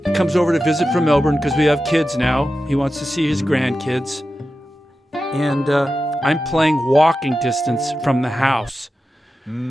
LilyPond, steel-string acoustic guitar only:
\new Staff \with { instrumentName = "Steel-string acoustic guitar" } { \clef bass \time 6/8 \key c \minor \tempo 4. = 55 << { f'4 b4 b'4 | ees'4 d'4 g'4~ | g'4 d'2 | r4 f'2 | } \\ { g,4 r8 g4 r8 | c4 r8 g4 r8 | c4 r8 ees8 d8 c8 | bes,4 r8 d8 c8 bes,8 | } >> }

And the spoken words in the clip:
He comes over to visit from Melbourne because we have kids now. He wants to see his grandkids and uh, I'm playing walking distance from the house.